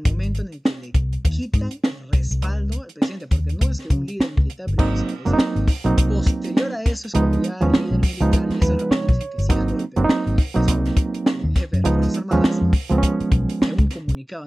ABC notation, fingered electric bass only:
X:1
M:4/4
L:1/16
Q:"Swing 16ths" 1/4=102
K:Abmix
V:1 name="Fingered electric bass" clef=bass
A,,,3 z3 C,,2 E,, z A,, z3 C,, C,, | D,,3 z3 E,,2 D,, z D, z2 D,, z =G,,, | A,,,2 z G,,, z A,,, z _C,, =C,,2 z6 | D,,2 z E,, z _C,, z D,, z2 E,, z2 C,, z =G,,, |
A,,,2 z G,,, z A,,, z _C,, =C,,2 z3 E,, z G,, | D,,2 z E,, z F,, z D,, z2 _C,, z2 D,, z =C,, |]